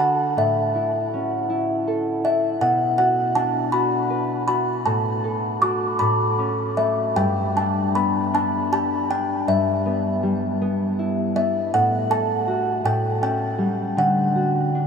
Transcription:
Already playing: D3 D4 F#4 A4
0.00 F#5
0.37 A2 E5
0.75 E4
1.14 C#4
1.50 E4
1.87 A4
2.24 E4 E5
2.61 B2 F#5
2.98 F#4 F#5
3.35 D4 A5
3.72 F#4 B5
4.10 B4
4.48 F#4 B5
4.86 A2 A5
5.24 A4
5.62 F#4 D6
5.99 A2 B5
6.39 C#4
6.77 A3 E5
7.16 G2 G5
7.56 D4 A5
7.95 B3 B5
8.34 D4 A5
8.72 G4 A5
9.10 D4 G5
9.47 G2 E5
9.86 B3
10.23 G3
10.61 B3
10.99 E4
11.36 B3 E5
11.74 A2 F#5
12.10 A4 A5
12.48 F#4
12.84 A2 G5
13.21 C#4 G5
13.58 G3
13.97 D3 F#5
14.35 F#4
14.75 D4

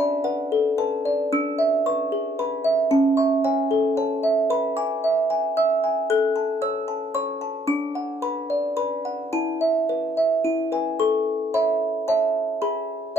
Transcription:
Already playing: D4 D5
0.00 B5
0.24 B4 F#5
0.52 A4
0.78 B4 A5
1.05 D5
1.32 D4 E6
1.58 E5
1.86 B4 C#6
2.12 G#4
2.39 B4 B5
2.64 E5
2.91 C#4 A5
3.17 E5 C#6
3.44 C#5 G#5
3.71 A4
3.97 C#5 A5
4.23 E5
4.50 B4 B5
4.77 G#5 D6
5.04 E5
5.30 G#5
5.57 E5 E6
5.84 G#5
6.10 A4 F#6
6.36 A5
6.62 C#5 E6
6.88 A5
7.15 C#5 C#6
7.41 A5
7.67 D4 D6
7.95 F#5
8.22 B4 B5
8.50 D5
8.77 B4 B5
9.05 F#5
9.33 E4 A5
9.61 E5
9.89 B4
10.17 E5
10.45 E4
10.72 B4 G#5
10.99 A4 C#6
11.54 C#5 E5 B5
12.08 C#5 E5 A5
12.62 G#4 B5

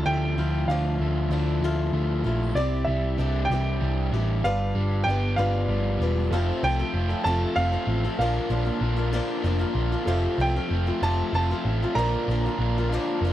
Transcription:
Already playing: D3 F3 A3 D4 E4 F4
0.06 D2 A3 G5
0.37 D2 F3 A3 E4 F4
0.68 D2 D3 F3 A3 F4 F5
0.99 D2 A3
1.29 D2 F3 A3 D4 E4 F4
1.62 D2 D3 F3 A3 E4 F4
1.93 D2 A3
2.24 A#1 F3 A3 E4 F4
2.54 C2 C3 C4 E4 G4 D5
2.85 C2 G3 E5
3.17 C2 C4 D4 E4 G4 D5
3.45 E3 G5
3.49 C2 C4 E4 G4 D5
3.80 C2 G3
4.11 A1 E3 E4 G4 D5
4.43 G1 G2 G3 D4 F4 B4 D5 F5
4.75 G1 G3
5.04 G1 B3 G5
5.08 D4 F4 B4 D5
5.36 G1 F3 G3 D4 F4 B4 D5 F5
5.68 G1 G3
6.00 E1 F3 F4 B4 D5
6.30 F1 F2 C3 F3 A3 C4 A4 C5 F5
6.35 F4
6.63 C2 F3 A3 C4 F4 A4 G5
6.79 F3 A3 C4 A4
6.93 F1 F3 A3 C4 F4
7.09 F3 A3 C4 A4
7.23 F1 F2 C3 F3 A3 C4 F4 A4 A5
7.55 F1 F3 A3 C4 F4 A4 F5
7.72 F3 A3 C4 A4
7.86 A1 F3 A3 C4 F4
8.05 F3 A3 C4 A4
8.17 A#1 A#2 D3 F3 A#3 D4 F4 A#4 D5 F5
8.22 F4
8.50 A#1 F3 A#3 D4 F4
8.65 A#3 D4 F4
8.80 A#1 D3 A#3 D4 F4
8.97 A#3 D4 F4
9.12 A#2 F3 A#3 D4 F4
9.41 F1 D3 F3 A#3 D4 F4
9.45 D4 F4
9.59 A#3 D4 F4
9.74 A#1 A#3 D4 F4
9.92 A#3 D4 F4
10.04 F1 F2 C3 F3 A3 C4 F4 A4 C5 F5
10.09 F4
10.35 C2 F3 A3 C4 F4
10.40 F3 A3 C4 F4 G5
10.56 F3 A3 C4 F4
10.68 F1 F3 A3 C4 F4
10.86 F3 A3 C4 F4
10.99 F1 F2 C3 F3 A3 C4 F4
11.03 F3 A3 C4 F4 A5
11.32 F1 F3 A3 C4 F4 A5
11.51 F3 A3 C4 F4
11.64 A1 F3 A3 C4 F4
11.83 F3 A3 C4 F4
11.95 A#1 A#2 D3 F3 A#3 D4 F4 A#4 D5 F5 A#5
11.99 D4 F4
12.27 A#1 F3 A#3 D4 F4
12.31 A#3 D4 F4
12.46 A#3 D4 F4
12.58 A#1 D3 A#3 D4 F4
12.78 A#3 D4 F4
12.89 A#2 A#3 D4 F4
12.93 F3 A#3 D4 F4
13.20 F1 D3 A#3 D4 F4
13.25 F3 A#3 D4 F4

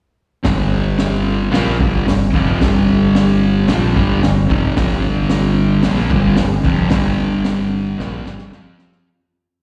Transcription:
0.44 G1 G2 D3 G3, kick, snare, open hi-hat
0.99 snare, open hi-hat
1.51 A#1 A#2 F3 A#3, snare, open hi-hat
1.78 G1 G2 D3 G3, kick
2.06 G1 G2 D3, snare, open hi-hat
2.32 F1 F2 C3 F3, kick
2.60 G1 G2 D3 G3, kick, snare, open hi-hat
3.15 snare, open hi-hat
3.67 A#1 A#2 F3 A#3, snare, open hi-hat
3.93 G1 G2 D3 G3, kick
4.22 G1 G2 D3, snare, open hi-hat
4.49 F1 F2 C3 F3, kick
4.77 G1 G2 D3 G3, kick, snare, open hi-hat
5.30 snare, open hi-hat
5.83 A#1 A#2 F3 A#3, snare, open hi-hat
6.10 G1 G2 D3 G3, kick
6.36 G1 G2 D3, snare, open hi-hat
6.64 F1 F2 C3 F3, kick
6.89 G1 G2 D3 G3, kick, snare, open hi-hat
7.45 snare, open hi-hat
7.98 A#1 A#2 F3 A#3, snare
8.24 G1 G2 D3 G3, snare
8.39 snare
8.51 F2 F3 C4 F4, snare
8.79 snare
8.92 snare

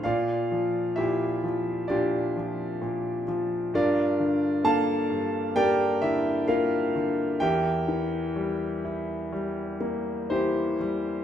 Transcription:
0.04 A#2 F4 D5 F5
0.52 F3
0.96 A#2 E4 G4 E5
1.44 F3
1.88 A#2 D4 F4 G4 D5
2.37 F3
2.82 A#2
3.28 F3
3.74 G2 D4 F4 A#4 D5
4.19 D3
4.64 A#3 A4 F5 A5
5.10 G2
5.56 A#3 G4 A#4 D5 G5
6.02 D3 E4 E5
6.48 A#3 F4 A#4 F5
6.95 D3
7.40 E2 G4 A#4 E5 G5
7.88 E3
8.36 G3
8.85 E4
9.32 G3
9.81 A#3
10.30 E3 E4 G4 C5
10.81 G3

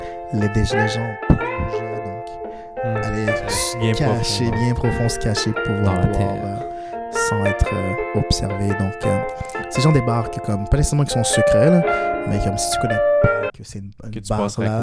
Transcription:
Already playing: D3 F4 A4 C5
0.37 A2 A4
0.70 C4 A4
0.89 D3
1.22 F4 A4
1.40 D2 F4 C5
1.73 A4
1.93 D3
2.44 A2
2.77 C4
2.95 D3 A4
3.27 F4 D5
3.48 G2 F4 C5
3.81 A#4
4.01 D3
4.23 A#4
4.52 D3 A#4
4.84 A#3 G4
5.05 D3
5.36 F4 A4
5.56 G2 F4 A#4
5.90 F4
6.10 D3
6.61 D3
6.93 A#3
7.13 D3 A#4
7.45 F4 D5
7.66 D2 F4 C5
7.98 A4
8.17 D3
8.50 C5
8.69 A2 A4
9.02 C4 C5
9.22 D3
9.55 F4 A4
9.74 D2 F4 C5
10.08 A4
10.26 D3
10.78 A2
11.10 C4
11.30 D3 D5
11.63 F4 G5
11.81 A#2 D3 G#3 D4 F4
11.87 F5
12.14 F4
12.34 D3
12.72 F5
12.87 F2 D5
13.21 G#3 A#4
13.41 D3 C5

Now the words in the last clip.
les, gens plongeaient donc Hmm. allaient se bien cacher, profond, bien profond, se cacher pour pouvoir boire sans être euh, observé. Donc, euh, ces gens que, comme, pas nécessairement qui sont secrets, là, mais comme si tu connais pas que c'est une, une Que tu bar passerais à